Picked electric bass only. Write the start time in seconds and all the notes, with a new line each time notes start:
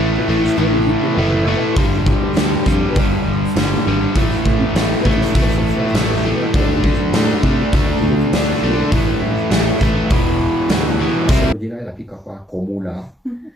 0.00 A1
0.29 A1
0.58 A1
1.17 F#1
1.77 G1
2.37 D2
2.66 F2
2.96 G1
3.27 G1
3.56 G1
3.87 G#1
4.16 A1
4.45 A2
4.75 A1
5.05 A1
5.35 A1
5.94 A1
6.54 D2
7.14 A2
7.43 C3
7.73 D2
8.04 D2
8.33 D2
8.62 B1
8.92 A1
9.22 A2
9.51 A1
9.81 A1
10.11 E1
10.70 D2
11.29 C2